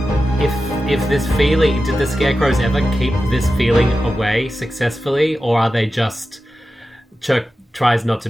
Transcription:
0.00 3.69 C2 medium
0.00 3.43 D#3 medium
0.00 3.43 G#3 loud
0.00 3.39 C4 medium
0.00 3.69 C4 medium
0.00 3.39 D#4 loud
0.00 3.71 D#4 medium
0.00 3.73 G#4 medium
0.00 3.69 C5 medium
0.08 0.62 C2 loud
0.08 0.63 C2 loud
0.08 0.17 D#3 medium
0.08 0.27 G#3 loud
0.08 0.17 D#4 medium
0.08 0.17 G#4 medium
0.08 0.17 C5 medium
0.08 1.30 G#5 loud
0.08 taiko loud
0.38 0.48 D#3 medium
0.38 0.58 C4 medium
0.38 0.48 D#4 medium
0.38 0.46 G#4 medium
0.38 0.46 C5 medium
0.38 taiko rim soft
0.69 1.23 C2 loud
0.69 0.78 D#3 medium
0.69 0.78 D#4 medium
0.69 0.77 G#4 medium
0.69 0.88 G#4 medium
0.69 0.78 C5 medium
0.99 1.08 D#3 medium
0.99 1.07 D#4 medium
0.99 1.08 G#4 medium
0.99 1.08 C5 medium
1.29 1.84 C2 loud
1.29 1.39 D#3 loud
1.29 1.48 G#3 loud
1.29 1.39 D#4 loud
1.29 1.38 G#4 medium
1.29 1.38 C5 medium
1.29 1.89 C6 loud
1.29 taiko loud
1.61 1.69 D#3 medium
1.61 1.69 D#4 medium
1.61 1.79 G#4 medium
1.61 1.69 G#4 medium
1.61 1.69 C5 medium
1.90 2.44 C2 loud
1.90 1.99 D#3 medium
1.90 2.09 D#4 medium
1.90 1.99 D#4 medium
1.90 1.99 G#4 medium
1.90 1.99 C5 medium
1.90 2.21 F6 loud
2.20 2.29 D#3 medium
2.20 2.39 D#4 medium
2.20 2.29 D#4 medium
2.20 2.29 G#4 medium
2.20 2.29 C5 medium
2.20 2.36 D#6 loud
2.37 2.52 D6 loud
2.50 3.05 C2 loud
2.50 2.60 D#3 medium
2.50 2.69 G#3 loud
2.50 2.60 D#4 medium
2.50 2.59 G#4 medium
2.50 2.59 C5 medium
2.50 3.11 C6 loud
2.50 taiko loud
2.81 2.90 D#3 medium
2.81 3.00 C4 medium
2.81 2.90 D#4 medium
2.81 2.90 G#4 medium
2.81 2.90 C5 medium
2.81 taiko mid medium
3.12 3.66 C2 medium
3.12 3.66 C2 loud
3.12 3.21 D#3 medium
3.12 3.21 D#4 medium
3.12 3.30 G#4 medium
3.12 3.20 G#4 medium
3.12 3.20 C5 medium
3.12 3.72 C6 loud
3.12 taiko low-mid loud
3.43 3.51 D#3 medium
3.43 3.51 D#4 medium
3.43 3.51 G#4 medium
3.43 3.51 C5 medium
3.43 taiko low loud
3.73 4.07 C2 loud
3.73 4.07 D#3 loud
3.73 3.99 D#3 medium
3.73 3.99 G3 loud
3.73 3.99 C4 medium
3.73 4.07 D#4 medium
3.73 3.99 D#4 medium
3.73 4.07 G4 medium
3.73 4.07 C5 medium
3.73 4.07 D#6 loud
3.73 impact medium

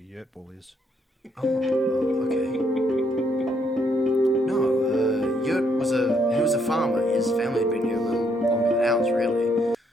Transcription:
1.42 1.71 C4 medium
1.42 2.04 C5 loud
1.72 2.00 G4 medium
2.01 2.29 C4 medium
2.01 2.62 A#4 medium
2.31 2.58 C5 medium
2.60 2.87 C4 medium
2.60 2.91 A4 medium
2.89 3.47 G4 medium
2.89 3.06 G4 medium
3.18 3.34 C4 medium
3.47 3.75 C5 medium
3.76 4.04 C4 medium
3.76 4.93 G4 loud
4.06 4.33 G4 medium
4.35 4.62 C4 medium
4.64 4.91 C5 medium
4.91 5.21 C4 medium
4.91 5.14 A4 loud
5.14 5.22 A4 medium
5.21 5.80 G4 medium
5.21 5.50 G4 medium
5.52 5.79 C4 medium
5.81 6.08 C5 medium
6.09 6.37 A#3 medium
6.09 6.69 D5 loud
6.38 6.55 F4 medium
6.67 6.84 A#3 medium
6.67 7.27 C5 medium
6.97 7.24 A#4 medium
7.26 7.53 A#3 medium
7.26 7.55 A#4 medium
7.55 7.82 F4 medium
7.55 8.09 A4 medium
7.83 8.11 A#3 medium
8.12 8.40 A#4 medium
8.41 8.69 A#3 medium
8.41 9.01 D5 loud
8.71 8.99 F4 medium
9.00 9.28 A#3 medium
9.00 9.30 C5 loud
9.29 9.57 A#4 medium
9.29 9.75 A#4 medium
9.57 9.75 A#3 medium

